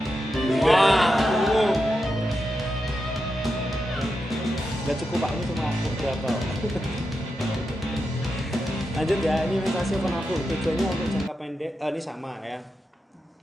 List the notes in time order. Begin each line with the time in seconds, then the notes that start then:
Already playing: D3 A3 D4
0.06 D2, kick, crash
0.34 C3 D5, kick
0.50 E5
0.62 D3, kick, crash
0.90 D2 F5, kick
1.17 D2 D3 A3 D4 G5, kick, snare, crash
1.46 D2 D3 A3 D4 E5, kick
1.75 D2, kick, crash
2.03 A1 D#5, kick
2.30 B1 B2 F#3 B3, kick, crash
2.59 B1, kick
2.88 B1, kick, crash
3.16 B1, kick
3.44 B1, kick, snare, crash
3.72 B1 B2 F#3 B3, kick
4.00 B1 B2 F#3 B3, kick, snare
4.30 D#2, snare
4.45 snare
4.57 E1 E2 B2, kick, crash
4.72 E1 E2 B2, kick
4.86 E1 E2 B2, kick, crash
5.13 F1 F2 C3, snare, crash
5.28 E1 E2 B2, kick
5.42 E1 E2 B2, kick, crash
5.56 A1 A2 E3 A3, kick
5.71 crash
5.84 E1 E2 B2, kick
5.98 F1 F2 C3, kick, crash
6.12 E1 E2 B2, kick
6.27 E1 E2 B2, snare, crash
6.41 G1 G2 D3, kick
6.55 E1 E2 B2, kick, crash
6.69 E1 E2 B2, kick
6.83 E1 E2 B2, kick, crash
6.97 E1 E2 B2, kick
7.12 E1 E2 B2, kick, crash
7.25 muted picked electric bass stroke, muted distorted electric guitar stroke
7.38 A1 A2 E3, snare, crash
7.54 E1 E2 B2, kick
7.68 E1 E2 B2, kick, crash
7.82 D2 D3 A3, kick
7.96 E1 E2 B2, kick, crash
8.24 B1 B2 F#3, kick, crash
8.39 E1 E2 B2, kick
8.53 E1 E2 B2, snare, crash
8.67 C2 C3 G3, kick
8.81 E1 E2 B2, kick, crash
8.95 E1 E2 B2, kick
9.08 C2 C3 G3, kick, crash
9.22 C2 C3 G3, kick
9.37 C2 C3 G3, kick, crash
9.65 C2 C3 G3, snare, crash
9.79 C2 C3 G3, kick
9.93 C2 C3 G3, kick, crash
10.06 E2 E3 B3 E4, kick
10.22 crash
10.35 C2 C3 G3, kick
10.49 C2 C3 G3, kick, crash
10.64 C2 C3 G3, kick
10.77 C2 C3 G3, snare, crash
10.91 D2 D3 A3, kick
11.05 C2 C3 G3, kick, crash
11.20 C2 C3 G3, kick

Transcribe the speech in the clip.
wah bingung. Eh. nggak cukup pak ini cuma beberapa Oh. Lanjut ya ini investasi apa nabung tujuannya untuk jangka pendek eh, ini sama ya